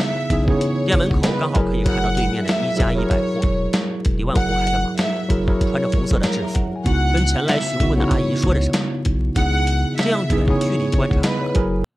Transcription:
0.00 0.30 C#3 medium
0.00 0.31 B3 medium
0.00 0.31 D#4 medium
0.00 0.32 E4 medium
0.00 0.33 G#4 medium
0.00 0.45 E5 medium
0.30 0.55 B1 loud
0.30 0.44 C#3 medium
0.30 0.44 B3 medium
0.30 0.44 D#4 medium
0.30 0.44 E4 medium
0.30 0.45 G#4 loud
0.30 kick medium
0.30 closed hi-hat medium
0.48 1.39 C#3 medium
0.48 1.40 B3 medium
0.48 1.40 D#4 medium
0.48 1.40 E4 medium
0.48 1.41 G#4 loud
0.48 1.20 C#5 medium
0.48 kick loud
0.61 closed hi-hat medium
0.92 kick medium
0.92 closed hi-hat medium
1.10 1.21 C#2 medium
1.10 1.22 F#5 medium
1.10 kick medium
1.23 1.52 B4 medium
1.23 1.52 D#5 medium
1.23 snare loud
1.23 closed hi-hat loud
1.40 1.71 C#5 medium
1.54 2.29 F#1 loud
1.54 1.81 F#3 medium
1.54 1.81 E4 medium
1.54 1.81 G#4 medium
1.54 1.82 A#4 loud
1.54 1.84 G#5 medium
1.54 kick medium
1.54 closed hi-hat medium
1.85 2.56 F#3 medium
1.85 2.56 E4 medium
1.85 2.56 G#4 medium
1.85 2.57 A#4 medium
1.85 2.45 F#5 loud
1.85 kick loud
1.85 closed hi-hat loud
2.17 closed hi-hat medium
2.46 2.94 E5 medium
2.46 snare loud
2.46 closed hi-hat medium
2.76 2.91 F#3 medium
2.76 2.92 E4 medium
2.76 2.92 G#4 medium
2.76 2.93 A#4 loud
2.76 kick medium
2.80 3.05 E1 medium
2.80 closed hi-hat medium
2.96 3.88 F#3 medium
2.96 3.89 E4 medium
2.96 3.89 G#4 medium
2.96 3.90 A#4 loud
2.96 3.88 C#5 medium
3.11 kick medium
3.11 closed hi-hat medium
3.42 3.68 E1 medium
3.42 kick medium
3.42 closed hi-hat medium
3.73 snare loud
3.73 closed hi-hat loud
4.05 4.30 E1 loud
4.05 kick medium
4.05 closed hi-hat medium
4.33 4.85 F#1 loud
4.33 5.05 F#3 medium
4.33 5.05 E4 medium
4.33 5.05 G#4 medium
4.33 5.06 A#4 medium
4.33 4.95 F#5 loud
4.33 kick loud
4.33 closed hi-hat medium
4.67 closed hi-hat medium
4.98 5.45 E5 medium
4.98 snare loud
4.98 closed hi-hat medium
5.28 5.55 F#1 medium
5.28 5.43 F#3 medium
5.28 5.43 E4 medium
5.28 5.43 G#4 medium
5.28 5.44 A#4 loud
5.28 kick medium
5.28 closed hi-hat medium
5.47 6.39 F#3 medium
5.47 6.40 E4 medium
5.47 6.40 G#4 medium
5.47 6.40 A#4 medium
5.47 6.19 C#5 medium
5.47 kick loud
5.61 kick medium
5.61 closed hi-hat medium
5.92 kick medium
5.92 closed hi-hat medium
6.11 6.21 E1 medium
6.11 kick medium
6.23 6.51 A#4 medium
6.23 6.41 C#5 medium
6.23 snare loud
6.23 closed hi-hat loud
6.42 6.54 E5 medium
6.54 6.72 F#5 medium
6.54 kick medium
6.54 closed hi-hat medium
6.76 7.04 G#5 medium
6.84 7.35 C#2 loud
6.84 7.55 C#3 medium
6.84 7.55 B3 medium
6.84 7.56 D#4 medium
6.84 7.56 E4 medium
6.84 7.56 F#4 medium
6.84 7.45 F#5 loud
6.84 kick loud
6.84 closed hi-hat medium
7.17 closed hi-hat medium
7.48 7.95 E5 medium
7.48 snare loud
7.48 closed hi-hat medium
7.80 8.05 B1 medium
7.80 7.94 C#3 medium
7.80 7.94 B3 medium
7.80 7.94 D#4 medium
7.80 7.95 E4 medium
7.80 7.95 F#4 medium
7.80 kick medium
7.80 closed hi-hat medium
7.97 8.89 C#3 medium
7.97 8.89 B3 medium
7.97 8.90 D#4 medium
7.97 8.90 E4 medium
7.97 8.90 F#4 medium
7.97 8.88 C#5 medium
8.11 kick medium
8.11 closed hi-hat medium
8.42 8.68 C#2 medium
8.42 kick medium
8.42 closed hi-hat medium
8.73 snare loud
8.73 closed hi-hat loud
9.05 9.30 B1 medium
9.05 kick medium
9.05 closed hi-hat medium
9.35 9.85 C#2 loud
9.35 10.06 C#3 medium
9.35 10.06 B3 medium
9.35 10.06 D#4 medium
9.35 10.07 E4 medium
9.35 10.07 G#4 medium
9.35 9.94 F#5 loud
9.35 kick loud
9.35 closed hi-hat loud
9.67 closed hi-hat medium
9.98 10.45 E5 medium
9.98 snare loud
9.98 closed hi-hat medium
10.30 10.55 B1 loud
10.30 10.44 C#3 medium
10.30 10.44 B3 medium
10.30 10.44 D#4 medium
10.30 10.44 E4 medium
10.30 10.45 G#4 loud
10.30 kick medium
10.30 closed hi-hat medium
10.48 11.39 C#3 medium
10.48 11.40 B3 medium
10.48 11.40 D#4 medium
10.48 11.40 E4 medium
10.48 11.41 G#4 loud
10.48 11.19 C#5 medium
10.48 kick loud
10.61 closed hi-hat medium
10.92 kick medium
10.92 closed hi-hat medium
11.10 11.21 C#2 medium
11.10 11.22 F#5 medium
11.10 kick medium
11.23 11.52 B4 medium
11.23 11.41 D#5 medium
11.23 snare loud
11.23 closed hi-hat loud
11.41 11.71 C#5 medium
11.54 11.85 F#1 loud
11.54 11.81 F#3 medium
11.54 11.81 E4 medium
11.54 11.81 G#4 medium
11.54 11.82 A#4 loud
11.54 11.84 G#5 medium
11.54 kick medium
11.54 closed hi-hat medium

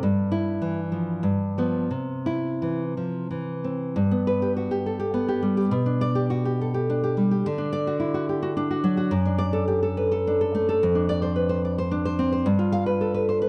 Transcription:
0.03 1.20 G2 medium
0.32 0.79 E4 medium
0.62 1.24 E3 medium
0.92 1.24 F3 soft
1.23 1.88 G2 medium
1.58 1.88 F3 soft
1.58 1.88 B3 medium
1.91 3.94 C3 soft
2.26 2.83 E4 medium
2.62 2.97 E3 soft
2.97 3.30 F3 soft
3.31 3.97 E3 soft
3.64 3.97 C4 soft
3.96 5.68 G2 medium
4.11 5.00 B3 soft
4.27 4.51 B4 medium
4.42 4.70 G4 medium
4.57 4.86 F#4 soft
4.71 4.98 G4 soft
4.86 5.73 A4 soft
5.00 5.27 G4 medium
5.14 5.72 B3 medium
5.29 5.56 G4 medium
5.42 5.72 G3 medium
5.57 5.72 G4 medium
5.71 7.42 B2 medium
5.86 6.75 D4 soft
6.01 6.25 D5 medium
6.15 6.44 G4 medium
6.30 6.61 F#4 soft
6.45 6.73 G4 soft
6.61 7.48 A4 soft
6.74 7.02 G4 medium
6.90 7.47 D4 medium
7.04 7.30 G4 medium
7.17 7.46 G3 medium
7.31 7.46 G4 medium
7.46 9.10 D3 medium
7.58 8.42 D4 soft
7.73 7.97 D5 medium
7.87 8.13 F#4 medium
8.00 8.85 E4 soft
8.14 8.29 F#4 medium
8.29 8.70 G4 soft
8.43 8.56 F#4 medium
8.57 9.13 D4 medium
8.71 8.96 F#4 medium
8.84 9.13 F#3 medium
8.97 9.13 F#4 medium
9.11 10.78 F#2 medium
9.25 10.12 D4 medium
9.38 9.63 D5 medium
9.53 9.67 A4 medium
9.68 9.82 G4 medium
9.83 10.10 A4 medium
9.97 10.82 B4 soft
10.12 10.40 A4 medium
10.27 10.83 D4 medium
10.41 10.68 A4 medium
10.55 10.83 A3 medium
10.69 10.83 A4 medium
10.83 12.43 F2 medium
10.95 11.78 D4 medium
11.09 11.21 D5 medium
11.22 11.48 C5 medium
11.36 12.19 B4 soft
11.49 11.64 C5 medium
11.65 11.78 D5 soft
11.78 12.04 C5 medium
11.91 12.46 D4 medium
12.05 12.31 C5 medium
12.19 12.47 C4 medium
12.32 12.47 C5 medium
12.46 13.49 G2 medium
12.59 13.42 F4 medium
12.72 12.86 F5 medium
12.86 13.13 B4 medium
13.01 13.49 A4 soft
13.14 13.28 B4 medium
13.29 13.41 C5 soft
13.42 13.49 B4 medium

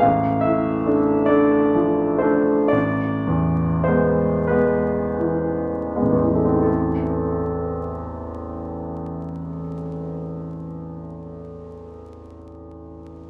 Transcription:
0.00 2.70 A1 soft
0.00 0.43 F5 medium
0.41 1.13 A2 soft
0.41 1.28 E5 soft
0.86 1.26 A3 soft
0.86 1.26 D4 soft
1.26 1.70 A3 soft
1.26 1.71 D4 soft
1.26 2.21 D5 medium
1.74 2.53 F3 soft
2.18 2.69 A3 soft
2.18 2.72 C5 soft
2.23 2.70 D4 soft
2.68 3.84 D5 medium
2.72 6.00 A1 soft
3.27 4.24 E2 soft
3.84 4.47 G#3 soft
3.84 4.49 C5 soft
3.88 4.47 B3 soft
4.47 5.15 G#3 soft
4.47 5.15 B3 soft
4.47 5.96 B4 soft
5.19 6.21 E3 soft
5.96 6.62 G#3 soft
5.96 6.62 B3 soft
6.02 9.28 A1 soft
6.12 9.38 E2 soft
6.23 9.49 E3 soft
6.34 9.60 A3 soft
6.45 9.71 C4 soft
6.56 9.82 E4 soft
6.63 9.89 A4 soft

